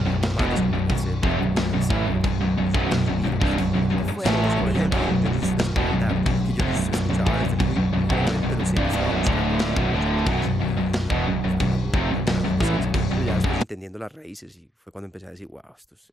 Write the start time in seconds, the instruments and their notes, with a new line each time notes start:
0.05 picked electric bass B0, distorted electric guitar B1 F#2
0.23 snare, crash
0.39 picked electric bass E1, distorted electric guitar E2 B2, kick
0.56 picked electric bass B0, distorted electric guitar B1 F#2
0.72 picked electric bass B0, distorted electric guitar B1 F#2
0.89 picked electric bass B0, distorted electric guitar B1 F#2, kick, crash
1.23 picked electric bass F1, distorted electric guitar F2 C3, kick
1.40 picked electric bass B0, distorted electric guitar B1 F#2
1.56 picked electric bass B0, distorted electric guitar B1 F#2, snare, crash
1.73 picked electric bass B0, distorted electric guitar B1 F#2
1.90 picked electric bass A1, distorted electric guitar A2 E3, kick
2.07 picked electric bass B0, distorted electric guitar B1 F#2
2.24 picked electric bass B0, distorted electric guitar B1 F#2, kick, crash
2.41 picked electric bass B0, distorted electric guitar B1 F#2
2.57 picked electric bass B0, distorted electric guitar B1 F#2
2.74 picked electric bass B0, distorted electric guitar B1 F#2, kick
2.91 picked electric bass B0, distorted electric guitar B1 F#2, snare, crash
3.08 picked electric bass B0, distorted electric guitar B1 F#2
3.25 picked electric bass B0, distorted electric guitar B1 F#2
3.41 picked electric bass C1, distorted electric guitar C2 G2, kick
3.58 picked electric bass B0, distorted electric guitar B1 F#2, crash
3.75 picked electric bass B0, distorted electric guitar B1 F#2
3.92 picked electric bass B0, distorted electric guitar B1 F#2
4.09 muted distorted electric guitar stroke, muted picked electric bass stroke, muted overdriven electric guitar stroke
4.25 picked electric bass A1, distorted electric guitar A2 E3 A3, snare, crash
4.59 picked electric bass B0, distorted electric guitar B1 F#2
4.75 picked electric bass B0, distorted electric guitar B1 F#2
4.92 picked electric bass B0, distorted electric guitar B1 F#2, kick, crash
5.09 picked electric bass B0, distorted electric guitar B1 F#2
5.25 picked electric bass B0, distorted electric guitar B1 F#2
5.42 picked electric bass B0, distorted electric guitar B1 F#2
5.59 snare, crash
5.76 picked electric bass E1, distorted electric guitar E2 B2, kick
5.92 picked electric bass B0, distorted electric guitar B1 F#2
6.09 picked electric bass B0, distorted electric guitar B1 F#2
6.26 picked electric bass B0, distorted electric guitar B1 F#2, kick, crash
6.59 picked electric bass F1, distorted electric guitar F2 C3, kick
6.76 picked electric bass B0, distorted electric guitar B1 F#2
6.93 picked electric bass B0, distorted electric guitar B1 F#2, snare, crash
7.10 picked electric bass B0, distorted electric guitar B1 F#2
7.26 picked electric bass A1, distorted electric guitar A2 E3, kick
7.43 picked electric bass B0, distorted electric guitar B1 F#2
7.59 picked electric bass B0, distorted electric guitar B1 F#2, kick, crash
7.76 picked electric bass B0, distorted electric guitar B1 F#2
7.93 picked electric bass B0, distorted electric guitar B1 F#2
8.10 picked electric bass B0, distorted electric guitar B1 F#2, kick
8.26 picked electric bass B0, distorted electric guitar B1 F#2, snare, crash
8.43 picked electric bass B0, distorted electric guitar B1 F#2
8.60 picked electric bass B0, distorted electric guitar B1 F#2
8.76 picked electric bass C1, distorted electric guitar C2 G2, kick
8.93 picked electric bass C1, distorted electric guitar C2 G2, crash
9.10 picked electric bass B0, distorted electric guitar B1 F#2
9.26 picked electric bass D1, distorted electric guitar D2 A2 D3, kick
9.59 snare, crash
9.76 picked electric bass B0, distorted electric guitar B1 F#2, kick
9.92 picked electric bass D1, distorted electric guitar D2 A2 D3
10.26 picked electric bass B0, distorted electric guitar B1 F#2, kick, crash
10.43 picked electric bass B0, distorted electric guitar B1 F#2
10.60 picked electric bass B0, distorted electric guitar B1 F#2
10.77 picked electric bass B0, distorted electric guitar B1 F#2
10.93 snare, crash
11.10 picked electric bass E1, distorted electric guitar E2 B2, kick
11.27 picked electric bass B0, distorted electric guitar B1 F#2
11.44 picked electric bass B0, distorted electric guitar B1 F#2
11.60 picked electric bass B0, distorted electric guitar B1 F#2, kick, crash
11.93 picked electric bass F1, distorted electric guitar F2 C3, kick
12.11 picked electric bass B0, distorted electric guitar B1 F#2
12.27 picked electric bass B0, distorted electric guitar B1 F#2, snare, crash
12.44 picked electric bass B0, distorted electric guitar B1 F#2
12.60 picked electric bass A1, distorted electric guitar A2 E3, kick
12.78 picked electric bass B0, distorted electric guitar B1 F#2
12.94 picked electric bass B0, distorted electric guitar B1 F#2, kick, crash
13.11 picked electric bass B0, distorted electric guitar B1 F#2
13.28 picked electric bass B0, distorted electric guitar B1 F#2
13.44 picked electric bass B0, distorted electric guitar B1 F#2, kick